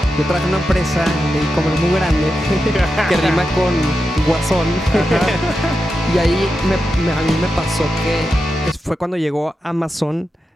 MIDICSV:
0, 0, Header, 1, 4, 480
1, 0, Start_track
1, 0, Tempo, 691244
1, 27, Time_signature, 6, 3, 24, 8
1, 6055, End_track
2, 0, Start_track
2, 0, Title_t, "Distorted electric guitar"
2, 0, Program_c, 0, 30
2, 12, Note_on_c, 0, 50, 104
2, 19, Note_on_c, 0, 57, 100
2, 22, Note_on_c, 0, 62, 96
2, 28, Note_on_c, 0, 66, 104
2, 250, Note_off_c, 0, 66, 0
2, 253, Note_on_c, 0, 66, 74
2, 263, Note_off_c, 0, 62, 0
2, 265, Note_off_c, 0, 57, 0
2, 265, Note_on_c, 0, 62, 68
2, 268, Note_on_c, 0, 57, 60
2, 491, Note_off_c, 0, 50, 0
2, 494, Note_on_c, 0, 50, 70
2, 500, Note_off_c, 0, 57, 0
2, 501, Note_off_c, 0, 62, 0
2, 503, Note_on_c, 0, 57, 69
2, 504, Note_on_c, 0, 62, 92
2, 506, Note_off_c, 0, 66, 0
2, 509, Note_on_c, 0, 66, 76
2, 724, Note_off_c, 0, 66, 0
2, 733, Note_off_c, 0, 62, 0
2, 733, Note_on_c, 0, 66, 63
2, 741, Note_off_c, 0, 57, 0
2, 741, Note_on_c, 0, 62, 64
2, 744, Note_on_c, 0, 57, 50
2, 972, Note_off_c, 0, 50, 0
2, 980, Note_on_c, 0, 50, 76
2, 982, Note_off_c, 0, 57, 0
2, 984, Note_off_c, 0, 66, 0
2, 985, Note_off_c, 0, 62, 0
2, 985, Note_on_c, 0, 57, 75
2, 992, Note_on_c, 0, 66, 78
2, 993, Note_on_c, 0, 62, 77
2, 1204, Note_off_c, 0, 66, 0
2, 1213, Note_on_c, 0, 66, 76
2, 1218, Note_off_c, 0, 62, 0
2, 1226, Note_off_c, 0, 57, 0
2, 1226, Note_on_c, 0, 62, 68
2, 1229, Note_on_c, 0, 57, 66
2, 1446, Note_off_c, 0, 50, 0
2, 1454, Note_on_c, 0, 50, 85
2, 1455, Note_off_c, 0, 57, 0
2, 1455, Note_off_c, 0, 62, 0
2, 1458, Note_on_c, 0, 57, 108
2, 1461, Note_off_c, 0, 66, 0
2, 1463, Note_on_c, 0, 62, 88
2, 1470, Note_on_c, 0, 66, 105
2, 1686, Note_off_c, 0, 66, 0
2, 1694, Note_off_c, 0, 62, 0
2, 1694, Note_on_c, 0, 66, 74
2, 1703, Note_on_c, 0, 62, 70
2, 1707, Note_off_c, 0, 57, 0
2, 1709, Note_on_c, 0, 57, 54
2, 1932, Note_off_c, 0, 50, 0
2, 1938, Note_off_c, 0, 57, 0
2, 1940, Note_off_c, 0, 62, 0
2, 1940, Note_on_c, 0, 50, 70
2, 1941, Note_on_c, 0, 57, 76
2, 1943, Note_off_c, 0, 66, 0
2, 1948, Note_on_c, 0, 62, 75
2, 1951, Note_on_c, 0, 66, 85
2, 2177, Note_off_c, 0, 66, 0
2, 2183, Note_off_c, 0, 62, 0
2, 2185, Note_on_c, 0, 66, 65
2, 2191, Note_on_c, 0, 62, 75
2, 2192, Note_off_c, 0, 57, 0
2, 2195, Note_on_c, 0, 57, 52
2, 2411, Note_off_c, 0, 50, 0
2, 2419, Note_on_c, 0, 50, 65
2, 2424, Note_off_c, 0, 57, 0
2, 2426, Note_off_c, 0, 62, 0
2, 2426, Note_off_c, 0, 66, 0
2, 2427, Note_on_c, 0, 57, 76
2, 2434, Note_on_c, 0, 66, 82
2, 2435, Note_on_c, 0, 62, 81
2, 2652, Note_off_c, 0, 66, 0
2, 2660, Note_on_c, 0, 66, 75
2, 2661, Note_off_c, 0, 62, 0
2, 2669, Note_on_c, 0, 62, 61
2, 2670, Note_off_c, 0, 57, 0
2, 2672, Note_on_c, 0, 57, 60
2, 2887, Note_off_c, 0, 50, 0
2, 2888, Note_off_c, 0, 66, 0
2, 2892, Note_off_c, 0, 62, 0
2, 2899, Note_on_c, 0, 45, 94
2, 2903, Note_on_c, 0, 52, 93
2, 2904, Note_off_c, 0, 57, 0
2, 2906, Note_on_c, 0, 57, 99
2, 2912, Note_on_c, 0, 64, 114
2, 2914, Note_on_c, 0, 60, 93
2, 3134, Note_off_c, 0, 64, 0
2, 3137, Note_on_c, 0, 64, 70
2, 3146, Note_off_c, 0, 57, 0
2, 3147, Note_off_c, 0, 60, 0
2, 3149, Note_on_c, 0, 57, 57
2, 3149, Note_on_c, 0, 60, 65
2, 3371, Note_off_c, 0, 52, 0
2, 3374, Note_on_c, 0, 52, 71
2, 3381, Note_off_c, 0, 57, 0
2, 3384, Note_off_c, 0, 60, 0
2, 3384, Note_on_c, 0, 57, 65
2, 3387, Note_on_c, 0, 60, 86
2, 3388, Note_off_c, 0, 64, 0
2, 3391, Note_on_c, 0, 64, 73
2, 3607, Note_off_c, 0, 64, 0
2, 3615, Note_on_c, 0, 64, 73
2, 3617, Note_off_c, 0, 60, 0
2, 3625, Note_on_c, 0, 60, 68
2, 3628, Note_off_c, 0, 57, 0
2, 3630, Note_on_c, 0, 57, 60
2, 3842, Note_off_c, 0, 52, 0
2, 3850, Note_on_c, 0, 52, 72
2, 3853, Note_off_c, 0, 60, 0
2, 3855, Note_off_c, 0, 64, 0
2, 3856, Note_off_c, 0, 57, 0
2, 3859, Note_on_c, 0, 57, 65
2, 3862, Note_on_c, 0, 60, 76
2, 3863, Note_on_c, 0, 64, 79
2, 4090, Note_off_c, 0, 64, 0
2, 4097, Note_off_c, 0, 60, 0
2, 4098, Note_on_c, 0, 64, 89
2, 4105, Note_on_c, 0, 60, 68
2, 4108, Note_off_c, 0, 57, 0
2, 4111, Note_on_c, 0, 57, 60
2, 4334, Note_off_c, 0, 52, 0
2, 4338, Note_off_c, 0, 45, 0
2, 4340, Note_off_c, 0, 60, 0
2, 4340, Note_on_c, 0, 45, 91
2, 4343, Note_on_c, 0, 52, 91
2, 4346, Note_off_c, 0, 64, 0
2, 4347, Note_off_c, 0, 57, 0
2, 4349, Note_on_c, 0, 60, 117
2, 4350, Note_on_c, 0, 57, 86
2, 4355, Note_on_c, 0, 64, 114
2, 4570, Note_off_c, 0, 64, 0
2, 4577, Note_off_c, 0, 60, 0
2, 4579, Note_on_c, 0, 64, 72
2, 4586, Note_on_c, 0, 60, 62
2, 4589, Note_off_c, 0, 57, 0
2, 4592, Note_on_c, 0, 57, 52
2, 4806, Note_off_c, 0, 52, 0
2, 4814, Note_on_c, 0, 52, 71
2, 4818, Note_off_c, 0, 60, 0
2, 4819, Note_off_c, 0, 57, 0
2, 4819, Note_off_c, 0, 64, 0
2, 4822, Note_off_c, 0, 45, 0
2, 4822, Note_on_c, 0, 57, 69
2, 4826, Note_on_c, 0, 60, 88
2, 4827, Note_on_c, 0, 64, 86
2, 5043, Note_off_c, 0, 64, 0
2, 5052, Note_off_c, 0, 60, 0
2, 5052, Note_on_c, 0, 64, 74
2, 5060, Note_on_c, 0, 60, 66
2, 5063, Note_off_c, 0, 57, 0
2, 5066, Note_on_c, 0, 57, 53
2, 5287, Note_off_c, 0, 52, 0
2, 5292, Note_off_c, 0, 60, 0
2, 5295, Note_on_c, 0, 52, 70
2, 5296, Note_off_c, 0, 57, 0
2, 5299, Note_on_c, 0, 57, 85
2, 5300, Note_off_c, 0, 64, 0
2, 5300, Note_on_c, 0, 60, 82
2, 5308, Note_on_c, 0, 64, 79
2, 5526, Note_off_c, 0, 64, 0
2, 5534, Note_off_c, 0, 60, 0
2, 5535, Note_on_c, 0, 64, 85
2, 5543, Note_on_c, 0, 60, 80
2, 5544, Note_off_c, 0, 57, 0
2, 5547, Note_on_c, 0, 57, 66
2, 5765, Note_off_c, 0, 64, 0
2, 5766, Note_off_c, 0, 52, 0
2, 5769, Note_off_c, 0, 60, 0
2, 5783, Note_on_c, 0, 50, 94
2, 5786, Note_off_c, 0, 57, 0
2, 5789, Note_on_c, 0, 57, 98
2, 5796, Note_on_c, 0, 62, 108
2, 5796, Note_on_c, 0, 66, 106
2, 6019, Note_off_c, 0, 66, 0
2, 6027, Note_on_c, 0, 66, 77
2, 6028, Note_off_c, 0, 62, 0
2, 6040, Note_off_c, 0, 57, 0
2, 6055, Note_off_c, 0, 50, 0
2, 6055, Note_off_c, 0, 66, 0
2, 6055, End_track
3, 0, Start_track
3, 0, Title_t, "Fingered electric bass"
3, 0, Program_c, 1, 33
3, 23, Note_on_c, 1, 38, 89
3, 420, Note_off_c, 1, 38, 0
3, 498, Note_on_c, 1, 38, 95
3, 700, Note_off_c, 1, 38, 0
3, 745, Note_on_c, 1, 38, 91
3, 943, Note_off_c, 1, 38, 0
3, 982, Note_on_c, 1, 38, 95
3, 1182, Note_off_c, 1, 38, 0
3, 1218, Note_on_c, 1, 38, 86
3, 1419, Note_off_c, 1, 38, 0
3, 1456, Note_on_c, 1, 38, 89
3, 1658, Note_off_c, 1, 38, 0
3, 1709, Note_on_c, 1, 36, 83
3, 1905, Note_off_c, 1, 36, 0
3, 1937, Note_on_c, 1, 38, 83
3, 2138, Note_off_c, 1, 38, 0
3, 2194, Note_on_c, 1, 38, 98
3, 2388, Note_off_c, 1, 38, 0
3, 2431, Note_on_c, 1, 35, 92
3, 2824, Note_off_c, 1, 35, 0
3, 2901, Note_on_c, 1, 33, 92
3, 3298, Note_off_c, 1, 33, 0
3, 3381, Note_on_c, 1, 33, 93
3, 3580, Note_off_c, 1, 33, 0
3, 3619, Note_on_c, 1, 33, 92
3, 3819, Note_off_c, 1, 33, 0
3, 3868, Note_on_c, 1, 33, 90
3, 4064, Note_off_c, 1, 33, 0
3, 4117, Note_on_c, 1, 33, 92
3, 4309, Note_off_c, 1, 33, 0
3, 4338, Note_on_c, 1, 33, 80
3, 4539, Note_off_c, 1, 33, 0
3, 4587, Note_on_c, 1, 31, 88
3, 4784, Note_off_c, 1, 31, 0
3, 4817, Note_on_c, 1, 33, 102
3, 5018, Note_off_c, 1, 33, 0
3, 5060, Note_on_c, 1, 33, 97
3, 5260, Note_off_c, 1, 33, 0
3, 5308, Note_on_c, 1, 33, 86
3, 5703, Note_off_c, 1, 33, 0
3, 5782, Note_on_c, 1, 38, 89
3, 6055, Note_off_c, 1, 38, 0
3, 6055, End_track
4, 0, Start_track
4, 0, Title_t, "Drums"
4, 23, Note_on_c, 9, 36, 109
4, 23, Note_on_c, 9, 51, 96
4, 92, Note_off_c, 9, 51, 0
4, 93, Note_off_c, 9, 36, 0
4, 264, Note_on_c, 9, 51, 70
4, 333, Note_off_c, 9, 51, 0
4, 499, Note_on_c, 9, 51, 66
4, 500, Note_on_c, 9, 36, 78
4, 568, Note_off_c, 9, 51, 0
4, 570, Note_off_c, 9, 36, 0
4, 736, Note_on_c, 9, 51, 91
4, 740, Note_on_c, 9, 38, 121
4, 805, Note_off_c, 9, 51, 0
4, 809, Note_off_c, 9, 38, 0
4, 984, Note_on_c, 9, 51, 62
4, 1053, Note_off_c, 9, 51, 0
4, 1228, Note_on_c, 9, 51, 79
4, 1297, Note_off_c, 9, 51, 0
4, 1461, Note_on_c, 9, 36, 107
4, 1461, Note_on_c, 9, 51, 97
4, 1530, Note_off_c, 9, 51, 0
4, 1531, Note_off_c, 9, 36, 0
4, 1700, Note_on_c, 9, 51, 75
4, 1769, Note_off_c, 9, 51, 0
4, 1937, Note_on_c, 9, 51, 70
4, 1939, Note_on_c, 9, 36, 84
4, 2007, Note_off_c, 9, 51, 0
4, 2009, Note_off_c, 9, 36, 0
4, 2179, Note_on_c, 9, 51, 100
4, 2183, Note_on_c, 9, 38, 118
4, 2249, Note_off_c, 9, 51, 0
4, 2253, Note_off_c, 9, 38, 0
4, 2415, Note_on_c, 9, 51, 70
4, 2485, Note_off_c, 9, 51, 0
4, 2660, Note_on_c, 9, 51, 89
4, 2729, Note_off_c, 9, 51, 0
4, 2900, Note_on_c, 9, 49, 100
4, 2902, Note_on_c, 9, 36, 111
4, 2970, Note_off_c, 9, 49, 0
4, 2971, Note_off_c, 9, 36, 0
4, 3137, Note_on_c, 9, 51, 73
4, 3206, Note_off_c, 9, 51, 0
4, 3375, Note_on_c, 9, 51, 82
4, 3381, Note_on_c, 9, 36, 80
4, 3444, Note_off_c, 9, 51, 0
4, 3450, Note_off_c, 9, 36, 0
4, 3618, Note_on_c, 9, 51, 95
4, 3622, Note_on_c, 9, 38, 107
4, 3687, Note_off_c, 9, 51, 0
4, 3692, Note_off_c, 9, 38, 0
4, 3856, Note_on_c, 9, 51, 80
4, 3926, Note_off_c, 9, 51, 0
4, 4096, Note_on_c, 9, 51, 84
4, 4165, Note_off_c, 9, 51, 0
4, 4337, Note_on_c, 9, 51, 100
4, 4340, Note_on_c, 9, 36, 100
4, 4406, Note_off_c, 9, 51, 0
4, 4410, Note_off_c, 9, 36, 0
4, 4574, Note_on_c, 9, 51, 71
4, 4643, Note_off_c, 9, 51, 0
4, 4816, Note_on_c, 9, 51, 72
4, 4819, Note_on_c, 9, 36, 73
4, 4885, Note_off_c, 9, 51, 0
4, 4889, Note_off_c, 9, 36, 0
4, 5057, Note_on_c, 9, 51, 102
4, 5061, Note_on_c, 9, 38, 112
4, 5127, Note_off_c, 9, 51, 0
4, 5131, Note_off_c, 9, 38, 0
4, 5300, Note_on_c, 9, 51, 71
4, 5370, Note_off_c, 9, 51, 0
4, 5534, Note_on_c, 9, 51, 74
4, 5603, Note_off_c, 9, 51, 0
4, 5768, Note_on_c, 9, 51, 92
4, 5780, Note_on_c, 9, 36, 102
4, 5838, Note_off_c, 9, 51, 0
4, 5849, Note_off_c, 9, 36, 0
4, 6023, Note_on_c, 9, 51, 71
4, 6055, Note_off_c, 9, 51, 0
4, 6055, End_track
0, 0, End_of_file